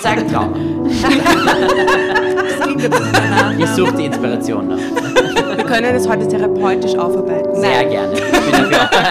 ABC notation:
X:1
M:6/8
L:1/16
Q:3/8=41
K:Bm
V:1 name="Alto flute"
E6 F4 D2 | C8- C2 z2 | F6 G4 E2 |]
V:2 name="Grand piano"
B,,, F,, D, B, C F D F D F C D, | A,, A, E, B, C F E F E F C E, | G,, D, G, B, D G D G D G D G, |]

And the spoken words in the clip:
sagen Trauma. Das klingt ein bisschen danach. Ich suche die Inspiration noch. Wir können es heute therapeutisch aufarbeiten. Sehr gerne. Ich bin dafür.